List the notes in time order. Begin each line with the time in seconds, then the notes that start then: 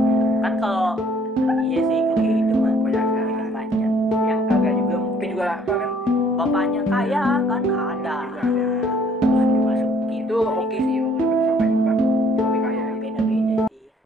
Already playing: A3 C4
0.98 A4
1.37 C4
1.76 E4
2.17 A3
2.54 C4
2.93 A4
3.72 A3
4.11 A4
4.50 G3 B3
5.68 G4
6.07 B3
6.45 D4
6.86 G3
7.25 B3
7.64 G4
8.43 B3
8.83 A4
9.22 A3 C4
10.41 A4
10.79 C4
11.19 E4
11.60 A3
11.99 C4
12.38 A4
13.19 A3
13.58 A4